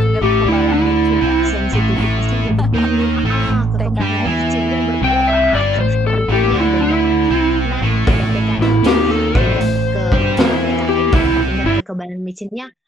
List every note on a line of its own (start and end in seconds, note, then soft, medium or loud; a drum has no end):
0.00 0.18 A1 medium
0.00 0.12 A2 medium
0.00 0.22 A4 medium
0.21 0.45 A1 medium
0.21 0.45 A2 medium
0.21 0.45 A3 medium
0.21 0.47 G4 medium
0.45 1.17 D2 medium
0.45 1.20 D3 medium
0.45 1.21 D4 loud
0.45 0.72 E4 medium
0.74 1.46 E4 medium
1.21 1.69 C2 medium
1.21 1.71 C3 medium
1.21 1.71 C4 medium
1.72 1.96 A1 medium
1.72 1.96 A2 medium
1.72 1.97 A3 medium
1.97 2.45 A1 medium
1.97 2.46 A2 medium
1.97 2.47 A3 medium
2.48 2.72 A1 medium
2.48 2.68 A2 medium
2.72 3.20 D#2 medium
2.72 3.23 D#3 medium
2.72 3.23 D#4 loud
3.23 3.47 A1 medium
3.23 3.48 A2 medium
3.23 3.48 A3 loud
3.49 3.96 A1 medium
3.49 3.91 A2 medium
4.00 4.23 G2 medium
4.00 4.24 G3 medium
4.00 4.24 G4 medium
4.25 4.97 E2 medium
4.25 5.00 E3 medium
4.25 5.00 E4 medium
5.02 5.49 C2 medium
5.02 5.51 C3 medium
5.02 5.51 C4 medium
5.02 5.27 G5 medium
5.27 5.51 E5 medium
5.52 5.76 G1 medium
5.52 5.76 G2 medium
5.52 5.77 G3 loud
5.52 5.78 D5 medium
5.77 6.25 A1 medium
5.77 6.18 A2 medium
5.77 6.03 C5 medium
6.07 6.29 A4 medium
6.28 6.51 A1 medium
6.28 6.53 A2 medium
6.28 6.53 A3 medium
6.32 6.55 G4 medium
6.52 7.25 D2 medium
6.52 7.29 D3 medium
6.52 7.29 D4 loud
6.60 6.81 E4 medium
6.83 7.55 E4 medium
7.30 7.78 C2 medium
7.30 7.80 C3 medium
7.30 7.80 C4 loud
7.81 8.04 A1 medium
7.81 8.06 A2 medium
7.81 8.06 A3 medium
8.07 8.55 A1 medium
8.07 8.56 A2 medium
8.07 8.57 A3 medium
8.07 kick loud
8.07 open hi-hat soft
8.58 8.81 A1 medium
8.58 8.79 A2 medium
8.58 snare soft
8.62 8.84 E4 medium
8.83 9.31 D#2 medium
8.83 9.33 D#3 medium
8.83 9.33 D#4 medium
8.83 9.09 G4 medium
8.83 snare loud
8.83 open hi-hat soft
9.11 9.38 A4 medium
9.35 9.58 A1 medium
9.35 9.59 A2 medium
9.35 9.59 A3 medium
9.35 10.85 C5 medium
9.35 kick medium
9.59 10.07 A1 medium
9.59 10.01 A2 medium
9.59 open hi-hat soft
10.11 10.34 G2 medium
10.11 10.36 G3 medium
10.11 10.36 G4 medium
10.11 kick medium
10.37 11.09 E2 medium
10.37 11.12 E3 medium
10.37 11.13 E4 medium
10.37 snare loud
10.37 open hi-hat soft
10.89 11.13 G4 medium
11.12 11.60 C2 medium
11.12 11.63 C3 medium
11.12 11.63 C4 medium
11.12 11.38 E4 medium
11.12 kick loud
11.12 open hi-hat soft
11.64 11.81 G1 medium
11.64 11.81 G2 medium
11.64 11.81 G3 medium
11.64 11.81 E4 medium